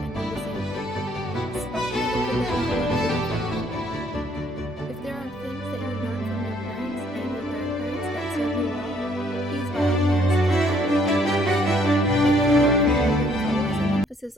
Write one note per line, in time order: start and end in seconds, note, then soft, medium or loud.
0.15 0.23 G1 medium
0.15 0.23 G2 medium
0.15 0.23 B3 medium
0.15 0.34 E4 medium
0.15 0.23 G4 medium
0.15 0.23 D5 medium
0.34 0.44 G1 medium
0.34 0.43 G2 medium
0.34 0.42 B3 medium
0.34 0.55 D4 medium
0.34 0.42 G4 medium
0.34 0.43 D5 soft
0.55 0.64 G1 medium
0.55 0.64 G2 medium
0.55 0.63 B3 medium
0.55 0.63 G4 soft
0.55 0.75 B4 medium
0.55 0.63 D5 medium
0.75 0.83 G1 medium
0.75 0.83 G2 medium
0.75 0.83 B3 medium
0.75 0.83 G4 soft
0.75 1.05 A4 medium
0.75 0.83 D5 medium
0.95 1.04 G1 medium
0.95 1.03 G2 medium
0.95 1.03 B3 medium
0.95 1.03 G4 medium
0.95 1.03 D5 medium
1.06 1.26 G4 medium
1.14 1.24 G1 medium
1.14 1.23 G2 medium
1.14 1.22 B3 medium
1.14 1.22 G4 medium
1.14 1.23 D5 medium
1.25 1.35 F#4 medium
1.34 1.43 B1 medium
1.34 1.43 B2 medium
1.34 1.42 B3 medium
1.34 1.42 E4 loud
1.34 1.42 F#4 medium
1.34 1.42 B4 medium
1.54 1.63 B1 medium
1.54 1.62 B2 medium
1.54 1.62 B3 medium
1.54 1.62 D4 medium
1.54 1.62 F#4 medium
1.54 1.62 B4 medium
1.73 1.82 B1 medium
1.73 1.82 B2 medium
1.73 1.82 B3 medium
1.73 1.82 F#4 medium
1.73 1.81 B4 medium
1.73 1.93 B4 loud
1.93 2.01 B1 medium
1.93 2.01 B2 medium
1.93 2.02 B3 medium
1.93 2.01 F#4 medium
1.93 2.21 A4 loud
1.93 2.01 B4 medium
2.12 2.21 B1 medium
2.12 2.20 B2 medium
2.12 2.20 B3 medium
2.12 2.21 F#4 medium
2.12 2.20 B4 medium
2.22 2.41 G4 loud
2.31 2.40 B1 medium
2.31 2.40 B2 medium
2.31 2.40 B3 medium
2.31 2.40 F#4 medium
2.31 2.39 B4 medium
2.42 2.51 F#4 loud
2.50 2.59 E1 medium
2.50 2.59 E2 medium
2.50 2.59 B3 medium
2.50 2.70 E4 loud
2.50 2.59 G4 medium
2.50 2.58 B4 medium
2.70 2.78 E1 medium
2.70 2.78 E2 medium
2.70 2.79 B3 medium
2.70 2.90 D4 loud
2.70 2.78 G4 medium
2.70 2.78 B4 medium
2.89 2.98 E1 medium
2.89 2.98 E2 medium
2.89 2.98 B3 medium
2.89 2.98 G4 medium
2.89 3.10 A4 loud
2.89 2.97 B4 medium
3.09 3.18 E1 medium
3.09 3.19 E2 medium
3.09 3.18 B3 medium
3.09 3.30 G4 loud
3.09 3.18 G4 medium
3.09 3.18 B4 medium
3.30 3.39 A1 medium
3.30 3.38 A2 medium
3.30 3.39 A3 medium
3.30 3.38 E4 medium
3.30 3.51 F#4 medium
3.30 3.38 C5 medium
3.50 3.59 A1 medium
3.50 3.59 A2 medium
3.50 3.59 A3 medium
3.50 3.59 E4 medium
3.50 3.58 C5 medium
3.72 3.80 D2 medium
3.72 3.80 D3 medium
3.72 3.80 A3 medium
3.72 4.13 E4 medium
3.72 3.80 F#4 medium
3.72 3.80 D5 medium
3.93 4.01 D2 medium
3.93 4.01 D3 medium
3.93 4.01 A3 soft
3.93 4.01 F#4 soft
3.93 4.01 D5 soft
4.14 4.22 D2 medium
4.14 4.22 D3 medium
4.14 4.22 A3 soft
4.14 4.57 D4 medium
4.14 4.22 F#4 soft
4.14 4.22 D5 soft
4.35 4.43 D2 soft
4.35 4.44 D3 soft
4.35 4.43 A3 soft
4.35 4.44 F#4 soft
4.35 4.43 D5 soft
4.57 4.65 D2 medium
4.57 4.65 D3 medium
4.57 4.65 A3 soft
4.57 4.65 F#4 soft
4.57 4.65 D5 soft
4.78 4.86 D2 soft
4.78 4.87 D3 soft
4.78 4.86 A3 soft
4.78 4.98 A3 medium
4.78 4.86 F#4 soft
4.78 4.86 A4 soft
4.78 4.86 D5 soft
4.99 7.35 G2 soft
4.99 5.59 B3 medium
4.99 5.37 G4 soft
4.99 5.59 B4 soft
4.99 5.37 B4 soft
4.99 6.16 D5 soft
5.39 5.58 B4 soft
5.39 6.20 D5 soft
5.59 5.68 D4 medium
5.59 5.80 B4 soft
5.59 5.80 D5 soft
5.80 5.89 C4 medium
5.80 6.20 A4 soft
5.80 6.00 C5 soft
6.01 6.09 B3 medium
6.01 6.09 B4 soft
6.20 6.79 A3 medium
6.20 6.60 G4 soft
6.20 6.78 A4 medium
6.20 6.98 C5 soft
6.20 6.38 E5 soft
6.40 7.37 E5 soft
6.61 6.80 F#4 soft
6.80 6.99 B3 medium
6.80 7.00 E4 soft
6.80 6.99 B4 soft
6.99 7.19 D4 medium
6.99 7.38 G4 soft
6.99 7.39 B4 soft
6.99 7.19 D5 medium
7.19 7.39 C4 medium
7.19 7.39 C5 medium
7.39 8.54 F#2 medium
7.39 7.98 D4 medium
7.39 7.59 A4 medium
7.39 7.76 D5 soft
7.39 7.98 D5 medium
7.59 7.78 C5 soft
7.78 7.98 B4 medium
7.78 8.55 D5 soft
7.78 8.94 D5 medium
7.97 8.17 F#4 medium
7.97 8.16 A4 medium
7.97 8.17 F#5 medium
8.17 8.37 E4 medium
8.17 8.94 A4 medium
8.17 8.37 E5 medium
8.36 8.56 D4 medium
8.36 8.56 D5 medium
8.55 9.70 G2 medium
8.55 9.32 B3 medium
8.55 9.32 B4 medium
8.55 9.34 E5 medium
8.96 9.32 G4 medium
8.96 9.03 D5 medium
9.14 9.32 B4 medium
9.33 9.72 G4 medium
9.33 9.72 B4 medium
9.33 9.72 D5 medium
9.72 10.84 F#2 medium
9.72 10.26 D4 loud
9.72 9.90 F#4 medium
9.72 9.90 C5 medium
9.72 10.26 D5 medium
9.72 9.90 F#5 medium
9.91 10.11 A4 medium
9.91 10.11 D5 medium
10.10 10.30 F#4 medium
10.10 10.30 C5 medium
10.10 10.30 F#5 medium
10.29 10.49 F#4 loud
10.29 10.49 A4 medium
10.29 10.49 D5 medium
10.29 10.37 F#5 medium
10.48 10.68 E4 loud
10.48 10.67 F#4 medium
10.48 10.67 C5 medium
10.48 10.68 E5 medium
10.48 10.67 F#5 medium
10.68 10.86 D4 loud
10.68 10.88 A4 medium
10.68 10.87 D5 medium
10.68 10.86 D5 medium
10.87 12.03 G2 medium
10.87 11.05 D4 medium
10.87 10.95 D4 loud
10.87 11.06 B4 medium
10.87 10.95 D5 loud
10.87 11.06 G5 medium
11.06 11.26 E4 loud
11.06 11.26 G4 medium
11.06 11.26 D5 medium
11.06 11.27 D5 medium
11.06 11.15 E5 loud
11.26 11.46 D4 medium
11.26 11.34 G4 loud
11.26 11.46 B4 medium
11.26 11.34 G5 loud
11.26 11.46 G5 medium
11.46 11.54 F#4 loud
11.46 11.66 G4 medium
11.46 11.66 D5 medium
11.46 11.65 F#5 loud
11.65 11.84 D4 medium
11.65 11.74 E4 loud
11.65 11.84 B4 medium
11.65 11.85 E5 medium
11.65 11.85 G5 medium
11.85 12.04 D4 loud
11.85 12.05 G4 medium
11.85 12.05 D5 medium
11.85 11.94 D5 loud
12.05 12.44 B1 medium
12.05 12.24 D4 medium
12.05 12.84 D4 loud
12.05 12.24 B4 medium
12.05 12.84 D5 loud
12.05 12.24 G5 medium
12.25 12.45 G4 medium
12.25 12.45 D5 medium
12.25 12.46 D5 medium
12.45 12.86 C2 medium
12.45 12.64 E4 medium
12.45 12.64 A4 medium
12.45 12.64 G5 medium
12.65 12.85 G4 medium
12.65 12.85 C5 medium
12.65 12.86 E5 medium
12.85 13.28 D2 medium
12.85 13.07 B3 loud
12.85 13.06 A4 medium
12.85 13.06 B4 loud
12.85 13.06 C5 medium
12.85 13.05 F#5 medium
13.05 13.27 A3 medium
13.05 13.28 F#4 medium
13.05 13.28 A4 medium
13.05 13.27 A4 medium
13.05 13.28 D5 medium
13.28 14.04 G1 medium
13.28 13.70 A3 medium
13.28 13.48 D4 medium
13.28 13.70 A4 medium
13.28 13.48 B4 medium
13.28 13.48 G5 medium
13.49 13.71 G4 medium
13.49 13.71 D5 medium
13.70 14.04 G3 medium
13.70 13.90 E4 medium
13.70 14.04 G4 medium
13.70 13.91 G5 medium
13.90 14.04 D4 medium
13.90 14.04 D5 medium